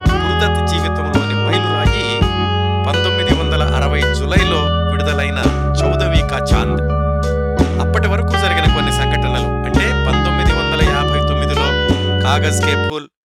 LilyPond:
<<
  \new Staff \with { instrumentName = "Clean electric guitar" } { \time 12/8 \key e \mixolydian \tempo 4. = 56 r1. | r4. d''8 e''8 d''8 b'8 d''8 b'8 b'8. r8. | r1. | }
  \new Staff \with { instrumentName = "Clean electric guitar" } { \time 12/8 \key e \mixolydian gis'4. ais'8 gis'8 ais'8 gis'4 b'4. b'8 | d''1 r4. g'8 | gis'4. ais'8 gis'8 ais'8 d''4 b'4. ais'8 | }
  \new Staff \with { instrumentName = "Tonewheel organ" } { \time 12/8 \key e \mixolydian <gis fis' d''>1. | <gis d'' fis''>1. | <gis d' fis'>1. | }
  \new Staff \with { instrumentName = "Clean electric guitar" } { \time 12/8 \key e \mixolydian <e gis d' fis'>8 r4 <gis d' fis'>8 <e gis d' fis'>8 r8 <e gis d' fis'>8 r4 <gis d' fis'>8 r4 | <e gis d' fis'>8 r4 <gis d' fis'>8 <e gis d' fis'>8 r8 <e gis d' fis'>8 r4 <gis d' fis'>8 r4 | <e gis d' fis'>8 r4 <gis d' fis'>8 <e gis d' fis'>8 r8 <e gis d' fis'>8 r4 <gis d' fis'>8 r4 | }
  \new Staff \with { instrumentName = "Fingered electric bass" } { \clef bass \time 12/8 \key e \mixolydian e,4. gis,4. fis,4. d,4. | e,4. cis,4. d,4. e,4. | b,,4. cis,4. d,4. fis,4. | }
  \new DrumStaff \with { instrumentName = "Drums" } \drummode { \time 12/8 <hh bd>4 hh8 <hh sn>4 <hh bd>8 <hh bd>4 hh8 <hh sn>4 hh8 | <hh bd>4 hh8 <hh sn>4 <hh bd>8 <hh bd>4 hh8 <hh sn>4 hh8 | <hh bd>4 hh8 <hh sn>4 <hh bd>8 <hh bd>4 hh8 <hh sn>4 hh8 | }
>>